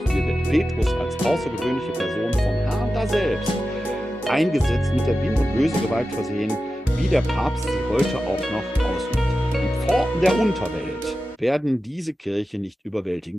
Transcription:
Already playing: B3 F#4
0.06 E1 E3 B3 E4 F#4, kick, closed hi-hat
0.10 F#4
0.44 B3 E4 F#4, closed hi-hat
0.82 B3 E4 F#4, kick, closed hi-hat
0.87 B4
1.19 B3 E4 F#4, snare, closed hi-hat
1.25 A#4
1.57 B3 E4 F#4, closed hi-hat
1.62 B4
1.94 B3 E4 F#4, closed hi-hat
2.00 C#5
2.33 G#1 G#3 B3 D#4 F#4 G#4 B4, kick, closed hi-hat
2.38 D#5
2.71 B3 F#4 G#4, closed hi-hat
3.09 B3 F#4 G#4, closed hi-hat
3.13 C#5
3.46 B3 F#4 G#4, snare, closed hi-hat
3.85 B3 F#4 G#4, closed hi-hat
4.22 B3 F#4 G#4, closed hi-hat
4.27 D#5
4.60 F#1 C#4 F#4 G#4, kick, closed hi-hat
4.64 C#5
4.98 C#4 F#4 G#4, closed hi-hat
5.36 C#4 F#4 G#4, kick, closed hi-hat
5.73 C#4 F#4 G#4, snare, closed hi-hat
6.11 C#4 F#4 G#4, closed hi-hat
6.49 C#4 F#4 G#4, closed hi-hat
6.86 B1 F#3 B3 D#4 A#4, kick, crash
7.24 B3 D#4 A#4, ride
7.29 A#4
7.62 B3 D#4 A#4, ride
7.67 B4
7.99 B3 D#4 A#4, snare, ride
8.05 D#5
8.38 D#4 A#4, snare, ride
8.43 C#5
8.75 B3 D#4 A#4, kick, ride
8.80 B4
9.13 B1 B3 D#4 A#4, kick, ride
9.17 A#4
9.51 B3 D#4 A#4 C#5, ride
9.89 B3 D#4 A#4 B4, ride
10.26 B3 D#4 A#4, snare, ride
10.65 D#4 A#4, ride
11.02 B3 D#4 A#4, ride

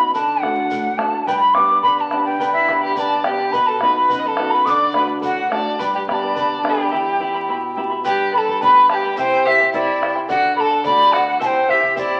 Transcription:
Already playing: F#2 B5
0.00 D#5 F#5
0.14 D3 A4 D5 F#5 A5, bombo low, shaker
0.41 A3 D4 F#4 A4 D5 F#5, bombo rim, bombo low
0.58 D5 F#5
0.71 A2 A4 D5 F#5, bombo low, shaker
0.98 A3 D4 F#4 A4 D5 F#5 A5, bombo rim
1.13 D5 F#5
1.26 G2 G4 B4 D5 G5 B5, bombo low, shaker
1.40 B5
1.54 B3 D4 G4 B4 D5 G5 B5 D6, bombo rim, bombo low
1.68 B4 D5 B5
1.82 D3 B4 D5 G5 B5, bombo low, shaker
1.97 A5 B5
2.10 B3 D4 G4 B4 D5 G5 B5, bombo rim
2.25 B4 D5 G5 B5
2.39 D3 G4 B4 D5 G5 B5, bombo low, shaker
2.53 E4 E5
2.67 B3 D4 G4 B4 D5 G5 B5, bombo rim, bombo low
2.81 G4 B4 D5 G5 B5
2.96 D3 B4 D5 G5 A5 B5, bombo low, shaker
3.24 B3 D4 G4 B4 D5 G5 B5, bombo rim
3.39 B4 D5 B5
3.52 B2 B4 D#5 F#5 B5, bombo low, shaker
3.67 A4 A5
3.81 B3 D#4 F#4 B4 D#5 F#5 B5, bombo rim, bombo low
3.95 B4 D#5 F#5 B5
4.08 F#2 B4 D#5 F#5, bombo low, shaker
4.17 D#5 B5
4.25 A4 A5 B5
4.37 B3 D#4 F#4 B4 D#5 F#5, bombo rim
4.51 B4 D#5 F#5 B5
4.65 D3 A4 D5 F#5 D#6, bombo low, shaker
4.69 D5 D6
4.93 A3 D4 F#4 A4 B4 D5 F#5 B5, bombo rim, bombo low
5.07 D5 F#5
5.21 A2 A4 D5 F#5, bombo low, shaker
5.26 F#4
5.49 A3 D4 F#4 A4 D5 F#5 A5, bombo rim
5.53 D5
5.64 D5 F#5
5.79 G2 G4 B4 D5 G5 B5, bombo low, shaker
5.94 G4 G5
6.07 B3 D4 G4 B4 D5 G5 B5, bombo rim, bombo low
6.13 A5
6.22 B4 D5 B5
6.34 D3 B4 D5 G5 B5, bombo low, shaker
6.63 B3 D4 G4 B4 D5 G5 B5, bombo rim
6.69 G4
6.77 B4 D5 B5
6.91 E2 E4 G4 E5 G5 B5
7.20 B3 E4 G4 E5 G5 B5
7.34 E4 E5 B5
7.48 B2 E4 E5 G5 B5
7.76 B3 E4 G4 E5 G5 B5
7.90 E4 E5 B5
8.04 G2 G4 B4 D5 G5 B5, bombo low, shaker
8.31 A4 B4 D5 G5 B5, bombo low
8.38 A5
8.46 B4 D5 B5, bombo low
8.61 B3 D4 G4 B4 D5 G5 B5, bombo low, shaker
8.89 G4 B4 D5 G5 A5 B5, bombo rim
8.94 G5
9.04 B4 D5 B5
9.17 C3 E4 G4 C5 E5 G5, bombo low, shaker
9.45 E4 G4 C5 E5 G5, bombo low
9.61 E4 C5 G5, bombo low
9.73 C4 E4 G4 C5 D5 E5 G5, bombo low, shaker
10.01 E4 C5 E5 G5, bombo rim
10.15 E4 C5 G5
10.29 D3 F#4 A4 D5 F#5, bombo low, shaker
10.56 A4 D5 F#5 B5, bombo low
10.60 A5
10.71 D5 F#5
10.83 A3 D4 F#4 A4 D5 F#5 B5, bombo low, shaker
11.12 F#4 A4 D5 F#5, bombo rim
11.26 D5 F#5
11.40 C3 E4 G4 C5 E5 G5 A5, bombo low, shaker
11.46 G5
11.68 E4 G4 C5 E5 G5, bombo low
11.81 E4 C5 G5, bombo low
11.96 C4 E4 G4 C5 D5 E5 G5, bombo low, shaker

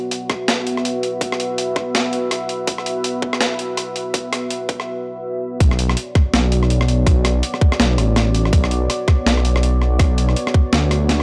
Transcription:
Already playing: B3 F#4 B4 E5
0.11 closed hi-hat
0.30 kick, cross-stick
0.48 snare, closed hi-hat
0.67 closed hi-hat
0.77 cross-stick
0.85 closed hi-hat
1.03 closed hi-hat
1.21 kick, closed hi-hat
1.32 cross-stick
1.40 closed hi-hat
1.58 closed hi-hat
1.76 kick, cross-stick
1.95 snare, closed hi-hat
2.13 closed hi-hat
2.31 cross-stick, closed hi-hat
2.49 closed hi-hat
2.67 kick, closed hi-hat
2.78 cross-stick
2.86 closed hi-hat
3.04 closed hi-hat
3.22 kick
3.33 cross-stick
3.41 snare, closed hi-hat
3.59 closed hi-hat
3.77 cross-stick, closed hi-hat
3.96 closed hi-hat
4.14 kick, closed hi-hat
4.33 cross-stick, closed hi-hat
4.50 closed hi-hat
4.69 kick, closed hi-hat
4.80 cross-stick
5.60 B1 B3 F#4 C#5 D5, kick, closed hi-hat
5.71 cross-stick
5.79 closed hi-hat
5.89 cross-stick
5.97 closed hi-hat
6.15 kick, cross-stick
6.34 B1, cross-stick, snare, closed hi-hat
6.52 closed hi-hat
6.63 cross-stick
6.70 closed hi-hat
6.81 cross-stick
6.88 closed hi-hat
7.07 B1, kick, cross-stick, closed hi-hat
7.25 cross-stick, closed hi-hat
7.43 closed hi-hat
7.54 cross-stick
7.61 kick
7.72 cross-stick
7.80 B1, snare, closed hi-hat
7.98 A1, cross-stick, closed hi-hat
8.16 cross-stick, snare, closed hi-hat
8.35 closed hi-hat
8.45 cross-stick
8.53 B1, kick, closed hi-hat
8.64 cross-stick
8.71 closed hi-hat
8.90 cross-stick, closed hi-hat
9.08 kick, cross-stick
9.26 B1, snare, closed hi-hat
9.37 cross-stick
9.45 closed hi-hat
9.56 cross-stick
9.63 closed hi-hat
9.82 cross-stick
9.99 B1, kick, cross-stick, closed hi-hat
10.18 closed hi-hat
10.29 cross-stick
10.36 closed hi-hat
10.47 cross-stick
10.54 kick
10.73 D2, cross-stick, snare, closed hi-hat
10.91 cross-stick, closed hi-hat
11.09 snare, closed hi-hat

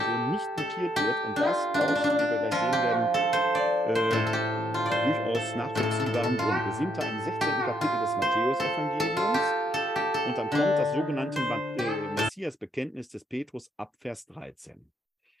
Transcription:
Already playing: G4 A4 C5
0.58 A4
0.96 G4
1.36 F4
1.74 D4
1.81 D4
1.88 D4
1.95 D4
2.04 D4
2.10 D4
2.19 D4
2.51 F3 F4
2.73 G4
2.97 F4
3.14 A4
3.33 C5
3.55 D5
3.95 C5
4.11 A2 A4
4.26 A4
4.33 G4
4.74 F4
4.86 D5
4.92 C5
5.35 A4
5.75 A2 A4
5.83 A4
5.91 A4
6.00 A4
6.06 A4
6.14 A4
6.23 A4
6.39 F4
6.56 G4
7.01 A4
7.41 G4
7.65 F4
7.81 F4
8.22 C5
8.60 A4
9.00 A4
9.17 F4
9.34 G4
9.74 A4
9.96 G4
10.14 A4
10.52 D3 D4
10.98 D#4
11.09 D4
11.22 D#4
11.34 D4 C5
11.79 A4
12.17 A2 A4

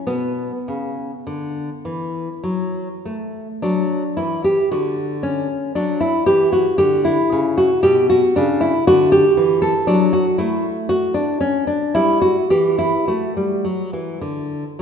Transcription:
0.07 B2 B3
0.68 C#3
1.27 D3
1.85 E3
2.44 F#3
3.05 A3
3.62 F#3 D4
4.17 E3 E4
4.44 G4
4.72 D3 F#4
5.23 C#4
5.75 F#3 D4
6.00 E4
6.26 E3 G4
6.53 F#4
6.78 D3 G4
7.05 E4
7.32 C#3
7.58 F#4
7.83 B2 G4
8.10 F#4
8.36 C#3 D4
8.61 E4
8.87 D3 F#4
9.12 G4
9.37 E3
9.62 A4
9.87 F#3 D4
10.13 F#4
10.38 A3 E4
10.89 F#4
11.14 D4
11.41 C#4
11.67 D4
11.95 G3 E4
12.21 F#4
12.50 E3 G4
12.78 E4
13.08 A3 F#4
13.37 G3
13.65 F#3
13.93 E3
14.21 D3

